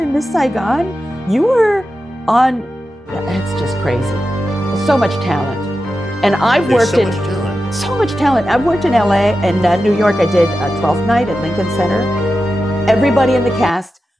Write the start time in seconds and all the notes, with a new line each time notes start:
Already playing: D3 A#3 G4 A#4 G5
0.09 D#2 D#4 F5
0.59 A#4
1.10 A#2
1.59 A#4
2.09 G4
2.60 A#4
3.07 G1 G2 D3 D4 G4 A#4 D5 A#5
3.32 G3
3.56 D3 D4
3.78 G3
4.02 D3 A#4 C5 C6
4.25 G3
4.48 D3 A#4 D5 D6
4.72 G3
4.93 D3 A#4
5.17 G3
5.38 D3 D4 A#4 A#5
5.63 G3
5.83 G1 G2 D3 D4 G4 C5 C6
6.07 G3
6.28 D3
6.52 G3
6.74 D3 A#4 A#5
6.98 G3
7.18 D3 G4 A#4 D5 G5
7.42 G3
7.65 D3 A#4 C5
7.90 G3
8.09 D3 D4 D5
8.34 G3
8.55 G1 G2 D#3 D#4 G4 A#4 D#5 A#5
8.79 G3
9.01 D#3 D#4
9.24 G3
9.47 D#3 A#4 C5 C6
9.70 G3
9.92 D#3 D#4 D5 F5 D6
10.15 G3
10.37 D#3 A#4
10.60 G3
10.82 D#3 D#4 A#4 A#5
11.04 G3
11.27 G1 G2 D#3 D#4 G4 C5 D#5 C6
11.50 G3
11.72 D#3 G3
11.94 G3
12.18 D#3 A#4 A#5
12.40 G3
12.62 D#3 A#4 D#5 A#5
12.84 G3
13.06 D#3 A#4
13.27 G3
13.48 D#3 D#4 D5 D6